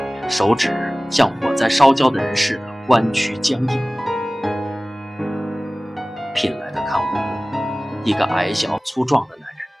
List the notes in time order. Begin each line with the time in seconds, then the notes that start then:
Already playing: C#2 G#4 C#5 F5 G#5
0.23 F#4 F#5
0.63 F3 G#3 C#4 F4 G#4 F5
1.42 C#4 F4 C#5
2.17 G#2 D#4 G#4 B4 D#5
2.92 D#3 G#3 B3
3.68 G#4 G#5
3.98 B5
4.06 A#4 A#5
4.43 G#2 G#4 B4 D#5 G#5
5.19 D#3 G#3 B3
5.97 F#5
6.16 F5
6.35 D#5
6.74 C#2 E5 A#5
6.94 G#5 B5
7.13 G#2 E5 G#5
7.52 C#3 E5 A#5
7.92 G#2
8.12 E5 G#5
8.29 E3 C#5 F#5
8.68 G#2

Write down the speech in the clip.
手指像火灾烧焦的人似的弯曲僵硬。聘来的看护工，一个矮小粗壮的男人，